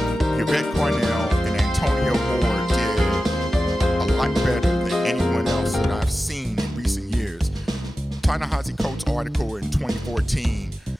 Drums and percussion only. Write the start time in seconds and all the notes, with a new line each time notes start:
0.07 closed hi-hat
0.20 kick, closed hi-hat, tambourine
0.47 closed hi-hat, tambourine
0.63 closed hi-hat
0.75 closed hi-hat, tambourine
0.91 snare
1.02 snare, closed hi-hat, tambourine
1.18 snare
1.30 kick, closed hi-hat, tambourine
1.45 snare
1.58 kick, closed hi-hat, tambourine
1.86 kick, closed hi-hat, tambourine
2.14 snare, closed hi-hat, tambourine
2.29 closed hi-hat
2.41 kick, closed hi-hat, tambourine
2.68 kick, closed hi-hat, tambourine
2.85 closed hi-hat
2.97 kick, closed hi-hat, tambourine
3.11 snare
3.25 snare, closed hi-hat, tambourine
3.40 snare
3.53 kick, closed hi-hat, tambourine
3.67 snare
3.80 kick, closed hi-hat, tambourine
4.08 kick, closed hi-hat, tambourine
4.35 snare, closed hi-hat, tambourine
4.50 closed hi-hat
4.63 kick, closed hi-hat, tambourine
4.89 closed hi-hat, tambourine
5.06 closed hi-hat
5.18 closed hi-hat, tambourine
5.46 snare, tambourine
5.66 mid tom
5.73 tambourine
5.84 floor tom
6.02 kick, closed hi-hat
6.29 closed hi-hat
6.45 closed hi-hat
6.58 snare, closed hi-hat
6.85 kick, closed hi-hat
7.12 kick, closed hi-hat
7.27 closed hi-hat
7.41 kick, closed hi-hat
7.54 snare
7.68 snare, closed hi-hat
7.83 snare
7.97 closed hi-hat
8.11 snare
8.24 kick, closed hi-hat
8.52 kick, closed hi-hat
8.80 snare, closed hi-hat
9.06 kick, closed hi-hat
9.34 kick, closed hi-hat
9.49 closed hi-hat
9.62 closed hi-hat
9.89 snare, closed hi-hat
10.04 snare
10.17 kick, open hi-hat
10.44 kick, closed hi-hat
10.72 closed hi-hat
10.86 closed hi-hat